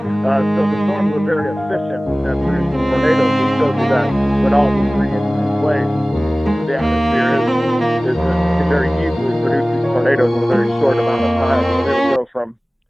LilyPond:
<<
  \new Staff \with { instrumentName = "String section" } { \time 6/8 \key des \major \tempo 4. = 59 << { r2. | <des aes' aes''>2.~ | <des aes' aes''>2. | <ees' bes' bes''>2.~ |
<ees' bes' bes''>2. | <f' bes' des'''>2. | } \\ { r2. | f''2.~ | f''2.~ | f''2. |
f''2. | aes''2. | } >> }
  \new Staff \with { instrumentName = "Cello" } { \time 6/8 \key des \major aes2~ aes8 r8 | r8 f8 c'4. bes8 | aes2 r4 | r8 aes8 bes4 c'8 bes8 |
f4. r4. | r8 aes8 bes4 c'8 des'8 | }
  \new Staff \with { instrumentName = "Grand piano" } { \time 6/8 \key des \major r2 aes''16 f''16 ees''8 | r2. | r2. | r2. |
r2 f''8 des''8 | r2. | }
  \new Staff \with { instrumentName = "Grand piano" } { \clef bass \time 6/8 \key des \major <aes, ees>8 ees8 aes,8 ees8 aes,8 ees8 | des16 des16 des16 des16 des16 des16 aes16 des16 des16 des16 des16 des16 | des16 des16 des16 des16 des16 des16 aes16 des16 des16 des16 des16 des16 | ees16 ees16 ees16 ees16 ees16 ees16 bes16 ees16 ees16 ees16 ees16 ees16 |
ees16 ees16 ees16 ees16 ees16 ees16 bes16 ees16 ees16 ees16 ees16 ees16 | bes16 f'16 bes16 f'16 bes16 f'16 bes16 f'16 bes16 f'16 bes16 f'16 | }
  \new Staff \with { instrumentName = "Bass clarinet" } { \clef bass \time 6/8 \key des \major r2. | des,4 des,8 aes,4. | des,4 des,8 aes,4. | ees,8 r8 ees,8 bes,4. |
ees,4 ees,8 bes,4. | bes,4 bes,8 f,4 r8 | }
>>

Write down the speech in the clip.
Uh, so the storms were very efficient at producing tornadoes, which shows you that when all the ingredients are in place, you know, the atmosphere is is uh, can very easily produce these tornadoes in a very short amount of time. So they would go from